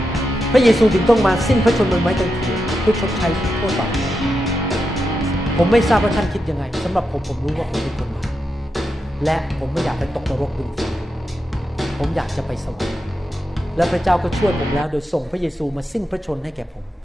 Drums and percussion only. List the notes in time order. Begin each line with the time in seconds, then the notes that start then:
0.15 kick, closed hi-hat
0.41 closed hi-hat
0.66 snare, closed hi-hat
0.91 closed hi-hat
1.05 snare
1.16 closed hi-hat
1.29 closed hi-hat
1.41 kick, closed hi-hat
1.67 snare, closed hi-hat
1.91 kick, closed hi-hat
2.06 snare
2.17 kick, closed hi-hat
2.42 closed hi-hat
2.56 closed hi-hat
2.68 snare, closed hi-hat
2.94 closed hi-hat
3.08 snare, closed hi-hat
3.20 closed hi-hat
3.33 snare
3.44 kick, closed hi-hat
3.68 snare, closed hi-hat
3.94 kick, crash
4.46 closed hi-hat
4.70 snare, closed hi-hat
4.96 closed hi-hat
5.21 kick
5.34 kick
5.46 kick
5.59 kick
5.72 kick
5.86 snare
5.97 kick
6.11 snare
6.22 kick, closed hi-hat
6.73 snare, closed hi-hat
7.24 closed hi-hat
7.48 kick
7.73 snare, closed hi-hat
7.99 kick
8.22 kick, closed hi-hat
8.74 snare, closed hi-hat
9.25 closed hi-hat
9.50 kick
9.76 snare, closed hi-hat
10.01 kick
10.26 kick, closed hi-hat
10.77 snare, closed hi-hat
11.28 closed hi-hat
11.53 kick
11.78 snare, closed hi-hat
12.04 kick
12.17 snare
12.29 closed hi-hat
12.79 snare, closed hi-hat
13.31 closed hi-hat
13.57 kick
13.81 snare, closed hi-hat
14.07 kick
14.33 kick, closed hi-hat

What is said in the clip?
พระเยซูถึงต้องมาสิ้นพระชนม์บนไม้กางเขน เพื่อชดใช้โทษบาปให้เราผมไม่ทราบว่าท่านคิดยังไงสำหรับผมผมรู้ว่าผมเป็นคนบาปและผมไม่อยากไปตกนรกบึงไฟผมอยากจะไปสวรรค์และพระเจ้าก็ช่วยผมแล้วโดยส่งพระเยซูมาสิ้นพระชนให้แก่ผม